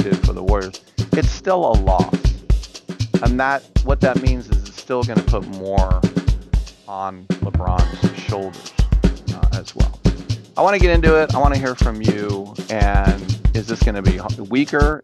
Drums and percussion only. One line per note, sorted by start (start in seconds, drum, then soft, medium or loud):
0.11 snare medium
0.11 closed hi-hat soft
0.11 shekere soft
0.23 kick medium
0.23 closed hi-hat medium
0.23 shekere medium
0.37 closed hi-hat soft
0.47 kick medium
0.47 closed hi-hat soft
0.47 shekere soft
0.62 shekere medium
0.74 closed hi-hat medium
0.74 shekere medium
0.87 closed hi-hat soft
0.98 snare soft
0.98 closed hi-hat soft
0.98 shekere medium
1.12 snare medium
1.12 closed hi-hat soft
1.12 shekere soft
1.22 kick medium
1.22 closed hi-hat medium
1.22 shekere medium
1.49 closed hi-hat soft
1.49 shekere soft
1.62 closed hi-hat soft
1.74 kick medium
1.74 snare soft
1.74 closed hi-hat medium
1.74 shekere medium
1.87 kick medium
1.87 snare soft
1.99 snare medium
1.99 closed hi-hat soft
1.99 shekere medium
2.12 snare medium
2.12 closed hi-hat soft
2.12 shekere soft
2.24 kick medium
2.24 closed hi-hat medium
2.24 shekere medium
2.38 closed hi-hat soft
2.50 kick medium
2.50 open hi-hat medium
2.50 shekere soft
2.63 shekere medium
2.74 closed hi-hat medium
2.74 shekere medium
2.88 snare soft
2.88 closed hi-hat soft
3.00 closed hi-hat soft
3.00 shekere medium
3.13 snare medium
3.13 closed hi-hat soft
3.13 shekere soft
3.25 kick medium
3.25 snare soft
3.25 closed hi-hat medium
3.25 shekere medium
3.39 closed hi-hat soft
3.51 open hi-hat medium
3.51 shekere soft
3.64 closed hi-hat soft
3.76 kick medium
3.76 closed hi-hat medium
3.76 shekere medium
3.90 kick medium
4.01 snare medium
4.01 closed hi-hat medium
4.01 shekere medium
4.14 snare medium
4.14 closed hi-hat soft
4.14 shekere soft
4.26 kick medium
4.26 closed hi-hat medium
4.26 shekere medium
4.40 closed hi-hat soft
4.52 kick medium
4.52 closed hi-hat soft
4.52 shekere soft
4.65 shekere medium
4.78 closed hi-hat medium
4.78 shekere medium
4.91 closed hi-hat soft
5.02 closed hi-hat soft
5.02 shekere medium
5.16 snare medium
5.16 closed hi-hat soft
5.16 shekere soft
5.28 kick medium
5.28 closed hi-hat medium
5.28 shekere medium
5.41 snare soft
5.53 closed hi-hat soft
5.53 shekere soft
5.66 closed hi-hat soft
5.78 kick medium
5.78 snare soft
5.78 closed hi-hat medium
5.78 shekere medium
5.91 kick medium
6.03 snare medium
6.03 closed hi-hat soft
6.03 shekere medium
6.16 snare medium
6.16 closed hi-hat soft
6.16 shekere soft
6.27 kick medium
6.27 closed hi-hat medium
6.27 shekere medium
6.41 closed hi-hat soft
6.54 kick medium
6.54 open hi-hat medium
6.54 shekere soft
6.67 shekere medium
7.30 snare soft
7.42 mid tom soft
7.54 mid tom medium
7.67 floor tom medium
7.78 kick medium
7.78 snare soft
7.78 crash medium
7.78 shekere medium
7.92 snare soft
7.92 closed hi-hat soft
8.02 snare medium
8.02 closed hi-hat medium
8.02 shekere medium
8.17 snare soft
8.17 closed hi-hat soft
8.17 shekere soft
8.28 closed hi-hat medium
8.28 shekere medium
8.42 closed hi-hat soft
8.53 open hi-hat medium
8.53 shekere soft
8.66 closed hi-hat soft
8.66 shekere medium
8.78 kick medium
8.78 closed hi-hat medium
8.78 shekere medium
8.92 kick medium
8.92 closed hi-hat soft
9.03 kick medium
9.03 snare medium
9.03 closed hi-hat medium
9.03 shekere soft
9.16 closed hi-hat soft
9.16 shekere soft
9.28 snare soft
9.28 closed hi-hat medium
9.28 shekere medium
9.43 kick medium
9.43 closed hi-hat soft
9.53 closed hi-hat medium
9.53 shekere medium
9.67 shekere medium
9.80 kick loud
9.80 snare soft
9.80 closed hi-hat medium
9.80 shekere medium
9.93 closed hi-hat soft
10.05 kick medium
10.05 snare medium
10.05 closed hi-hat medium
10.05 shekere medium
10.17 snare soft
10.17 closed hi-hat soft
10.17 shekere soft
10.30 closed hi-hat medium
10.30 shekere medium
10.44 closed hi-hat soft
10.56 open hi-hat medium
10.56 shekere soft
10.67 closed hi-hat soft
10.67 shekere medium
10.79 kick medium
10.79 closed hi-hat medium
10.79 shekere medium
10.94 kick medium
10.94 closed hi-hat soft
11.04 kick medium
11.04 snare medium
11.04 closed hi-hat medium
11.04 shekere soft
11.17 snare soft
11.17 closed hi-hat soft
11.17 shekere soft
11.30 snare soft
11.30 closed hi-hat medium
11.30 shekere medium
11.44 kick medium
11.44 closed hi-hat soft
11.54 snare soft
11.54 closed hi-hat medium
11.54 shekere medium
11.66 closed hi-hat soft
11.66 shekere medium
11.78 kick medium
11.78 closed hi-hat medium
11.78 shekere medium
11.83 snare soft
11.95 closed hi-hat soft
12.04 snare medium
12.04 closed hi-hat medium
12.04 shekere medium
12.18 snare soft
12.18 closed hi-hat soft
12.18 shekere soft
12.29 closed hi-hat medium
12.29 shekere medium
12.46 closed hi-hat soft
12.55 snare soft
12.55 open hi-hat medium
12.55 shekere soft
12.69 closed hi-hat soft
12.69 shekere medium
12.81 kick medium
12.81 closed hi-hat medium
12.81 shekere medium
12.95 kick medium
12.95 closed hi-hat soft
13.04 kick medium
13.04 snare medium
13.04 closed hi-hat medium
13.04 shekere soft
13.17 closed hi-hat soft
13.17 shekere soft
13.22 snare soft
13.29 closed hi-hat medium
13.29 shekere medium
13.45 kick medium
13.45 closed hi-hat soft
13.55 closed hi-hat medium
13.55 shekere loud
13.68 snare soft
13.68 shekere medium
13.80 kick medium
13.80 closed hi-hat medium
13.80 shekere medium
13.96 closed hi-hat soft
14.05 kick medium
14.05 snare medium
14.05 closed hi-hat medium
14.05 shekere medium
14.18 closed hi-hat soft
14.18 shekere soft
14.29 closed hi-hat medium
14.29 shekere medium
14.45 closed hi-hat soft
14.56 open hi-hat medium
14.56 shekere soft
14.67 closed hi-hat soft
14.67 shekere medium
14.80 kick medium
14.80 snare soft
14.80 closed hi-hat medium
14.80 shekere medium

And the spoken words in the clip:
did for the Warriors. It's still a loss, and that what that means is it's still going to put more on LeBron's shoulders uh, as well. I want to get into it. I want to hear from you. And is this going to be weaker?